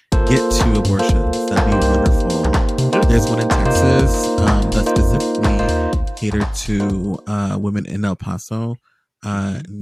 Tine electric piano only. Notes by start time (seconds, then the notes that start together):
0.12 A#3 F4 A4 C5
0.99 A#3 F4 A4 C5
1.57 A#3 F4 A4 C5
1.72 A#3 D#4 G4 C5
2.93 A#3 D#4 G4 C5
3.51 A#3 D#4 G4 C5
3.65 A#3 D#4 F4 C5
4.86 A#3 D#4 F4 C5
5.44 A#3 D#4 F4 C5
5.59 A#3 D#4 F4 C5
6.80 A#3 D#4 F#4 C5
7.38 A#3 D#4 F#4 C5
7.52 A#3 D#4 F#4 C5